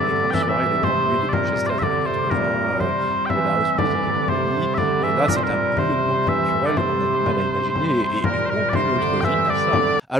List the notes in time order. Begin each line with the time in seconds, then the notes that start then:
Already playing: C3 G3 D5
0.09 D3
0.30 E3 E5 G5, frame drum
0.43 D5
0.48 E3 E5
0.59 frame drum
0.82 C3 C5, frame drum
1.07 C3
1.29 D5, frame drum
1.33 A#2 A#4
1.66 C3 C5 D5
1.79 D3 E5, frame drum
1.83 D5
2.06 C3 C5, frame drum
2.30 A#2 C3 G3 A#4, frame drum
2.56 A#2, frame drum
2.80 C3 C5, frame drum
3.26 E5 G5, frame drum
3.30 E3
3.55 frame drum
3.78 D3 D5, frame drum
3.95 E3
4.04 frame drum
4.11 D3
4.28 C3 C5, frame drum
4.74 D5 E5, frame drum
4.79 D3
5.03 E3 E5, frame drum
5.28 A#2 A#4, frame drum
5.36 C5
5.42 A#2 A#4
5.53 frame drum
5.77 C3 C5, frame drum
6.27 E3 E5, frame drum
6.53 frame drum
6.65 D3 D5
6.77 C3 C5, frame drum
7.01 frame drum
7.26 frame drum
7.75 frame drum
8.24 A#2 C3 G3 A#4, frame drum
8.46 C5, frame drum
8.50 A#2 A#4
8.69 D5, frame drum
8.75 C3 C5
8.99 D3 D5
9.21 E5 G5, frame drum
9.25 E3
9.48 D3 D5, frame drum
9.73 frame drum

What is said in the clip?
les grandes soirées, les grandes nuits de Manchester des années 80, euh, de la house music et compagnie. Et là, c'est un bouillonnement culturel qu'on a du mal à imaginer et, et aucune autre ville n'a ça. À